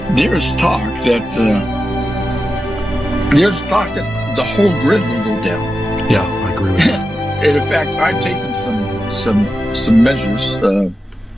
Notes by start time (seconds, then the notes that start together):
Already playing: C2 C3 G3 E4 G4 C5
0.00 A5
0.42 G3 E4 G4 C5
1.29 B1 B2 G3 D4 G4 D5 G5
1.72 G3 D4 G4 D5
2.57 B1 B2 D5
2.99 G3 D4 G4 D5
3.43 D5
3.87 A1 A2 E5
4.30 C4 E4 A4 C5
5.28 A1 A2 A5
5.74 C4 E4 A4 C5
6.65 G1 G2 G3 E4 G4 C5 G5
7.12 G3 E4 G4 C5
8.07 G1 B2 G3 D4 G4 B4
8.55 A2 G3 D4 G4 B4
9.00 B2 D5
9.46 C2 C3 G3 E4 G4 C5 E5
9.95 G3 E4 G4 C5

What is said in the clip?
there is talk that uh, there's talk that the whole grid will go down. Yeah, I agree with that. and in fact, I've taken some some some measures. Uh,